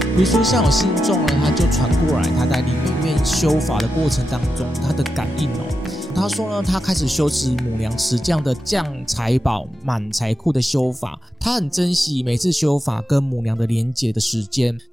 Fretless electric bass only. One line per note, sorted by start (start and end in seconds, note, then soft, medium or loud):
0.00 0.41 B1 loud
1.27 1.50 D#2 medium
1.59 1.82 F#1 medium
1.91 2.94 E2 loud
3.16 4.36 B1 medium
4.43 5.47 E2 medium
6.17 6.89 G#2 medium
6.96 7.99 D2 medium
8.22 8.45 F#2 medium
8.54 9.42 D2 medium
9.48 10.52 D2 medium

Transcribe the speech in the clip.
比如说，像有信众呢，他就传过来，他在灵源院修法的过程当中，他的感应哦。他说呢，他开始修持母娘持这样的降财宝、满财库的修法，他很珍惜每次修法跟母娘的连结的时间。